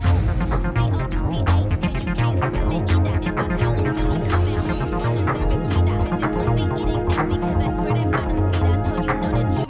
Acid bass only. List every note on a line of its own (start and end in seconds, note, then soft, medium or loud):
0.04 0.18 F2 loud
0.17 0.26 G#2 loud
0.28 0.32 F2 medium
0.40 0.44 F3 loud
0.52 0.56 C3 medium
0.64 0.70 F3 medium
0.75 0.89 A#2 medium
0.88 0.97 F2 loud
0.99 1.06 C3 medium
1.12 1.25 F1 medium
1.23 1.37 F3 medium
1.35 1.45 F2 loud
1.47 1.61 F2 medium
1.59 1.69 G#2 medium
1.71 1.75 F2 medium
1.83 1.87 F3 loud
1.94 1.99 C3 medium
2.07 2.13 F3 medium
2.18 2.32 A#2 medium
2.31 2.40 F2 loud
2.42 2.49 C3 medium
2.55 2.67 F1 medium
2.66 2.80 F3 medium
2.78 2.88 F2 loud
2.90 3.04 F2 loud
3.02 3.12 G#2 loud
3.13 3.18 F2 medium
3.26 3.30 F3 loud
3.37 3.41 C3 medium
3.50 3.56 F3 medium
3.61 3.75 A#2 loud
3.74 3.83 F2 loud
3.85 3.92 C3 medium
3.97 4.10 F1 medium
4.09 4.23 F3 medium
4.21 4.31 F2 loud
4.33 4.46 F2 loud
4.45 4.54 G#2 loud
4.56 4.60 F2 medium
4.69 4.73 F3 loud
4.80 4.84 C3 medium
4.93 4.99 F3 medium
5.04 5.18 A#2 loud
5.16 5.26 F2 loud
5.28 5.35 C3 medium
5.40 5.53 F1 medium
5.52 5.66 F3 medium
5.64 5.73 F2 loud
5.75 5.89 F2 loud
5.88 5.97 G#2 loud
5.99 6.03 F2 medium
6.12 6.15 F3 medium
6.23 6.27 C3 medium
6.35 6.42 F3 medium
6.47 6.61 A#2 loud
6.59 6.69 F2 loud
6.71 6.77 C3 medium
6.83 6.89 F1 medium
6.94 6.99 A#2 medium
7.07 7.13 F2 medium
7.18 7.25 D#3 medium
7.31 7.34 F2 medium
7.42 7.52 F3 medium
7.54 7.61 F2 medium
7.66 7.70 C3 medium
7.78 7.85 F3 medium
7.90 8.04 A#2 loud
8.02 8.12 F2 loud
8.14 8.20 C3 medium
8.26 8.32 F1 medium
8.37 8.51 F#2 medium
8.50 8.59 F2 loud
8.61 8.75 F2 loud
8.74 8.83 G#2 medium
8.85 8.89 F2 medium
8.97 9.01 F3 loud
9.09 9.13 C3 medium
9.21 9.27 F3 medium
9.33 9.47 A#2 loud
9.45 9.54 F2 loud
9.56 9.63 C3 medium